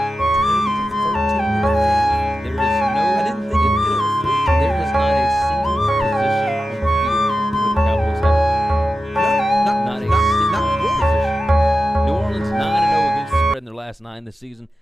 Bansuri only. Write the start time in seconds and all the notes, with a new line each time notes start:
0.19 C#6
0.43 D6
0.66 C6
0.91 C6
1.14 A5
1.39 G5
1.63 G#5
1.68 A5
1.74 G#5
2.58 A5
2.81 G#5
2.88 G5
2.94 G#5
3.53 C#6
3.77 D6
3.99 C6
4.24 C6
4.47 A5
4.70 G5
4.94 G#5
5.65 C6
5.77 D6
5.89 C#6
6.01 A5
6.13 G5 G#5
6.48 F5
6.85 C#6
7.08 D6
7.29 C6
7.52 C6
7.76 A5
7.98 G5
8.22 G#5
9.16 A5
9.39 G5
9.51 G#5
10.09 C#6
10.32 D6
10.49 C#6
10.55 C6
10.78 C6
11.01 A5
11.24 G5
11.40 A5
11.48 G#5
12.52 G5
12.63 G#5
13.31 C#6